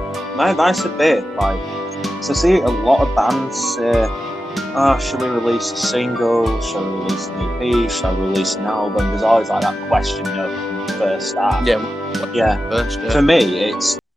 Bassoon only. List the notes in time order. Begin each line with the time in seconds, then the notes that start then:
Already playing: G2
0.46 G2
0.78 A2
1.10 F#2
1.41 G2
2.36 G2
2.99 G2
3.30 A2
3.62 F#2
3.94 G2
4.88 G2
5.51 G2
5.83 A2
6.15 D2
6.46 E2
7.41 E2
8.04 E2
8.36 F#2
8.67 F#2
8.99 G2
9.93 G2
10.57 G2
10.88 A2
11.20 F#2
11.51 G2
12.46 G2
13.09 G2
13.40 A2
13.72 F#2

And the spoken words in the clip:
my advice would be like, so I see a lot of bands say, "Oh, should we release a single? Should we release an EP? Should I release an album?" There's always like that question, you know, when you first start. Yeah. Yeah, first? Yeah. for me, it's